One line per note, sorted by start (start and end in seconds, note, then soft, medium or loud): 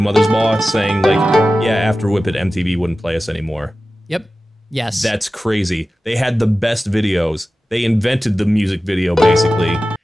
0.00 1.78 E3 soft
0.00 0.26 D4 medium
0.00 0.14 E4 medium
0.00 0.68 E4 medium
0.00 1.04 G4 medium
0.00 0.17 A4 soft
0.16 1.01 A4 medium
0.16 0.24 A4 medium
0.24 0.30 A4 soft
0.30 0.40 A4 soft
0.40 0.44 A4 soft
0.44 0.52 A4 soft
0.52 0.59 A4 soft
0.59 0.67 A4 soft
0.67 0.74 A4 soft
0.74 0.83 A4 soft
0.83 0.88 A4 soft
0.89 1.34 A4 soft
1.04 1.34 D3 soft
1.04 1.32 G4 medium
1.04 1.31 G4 medium
1.11 1.30 E3 soft
1.11 1.41 G3 soft
1.16 4.04 A3 soft
1.21 3.91 B3 soft
1.21 3.67 D4 soft
1.28 3.54 E4 soft
1.28 3.36 G4 soft
1.34 4.72 A2 soft
1.34 7.27 A4 medium
1.34 7.28 A4 medium
9.17 9.96 A2 soft
9.17 9.22 B4 medium
9.21 9.28 A4 medium
9.21 9.96 A4 medium
9.29 9.35 A4 soft
9.35 9.45 A4 soft
9.45 9.51 A4 soft
9.51 9.59 A4 soft
9.59 9.68 A4 soft
9.68 9.74 A4 soft
9.74 9.81 A4 soft
9.82 9.90 A4 soft
9.90 9.96 A4 soft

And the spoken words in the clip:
Mothersbaugh, saying like, "Yeah, after Whip It, MTV wouldn't play us anymore." Yep. Yes. That's crazy. They had the best videos. They invented the music video basically,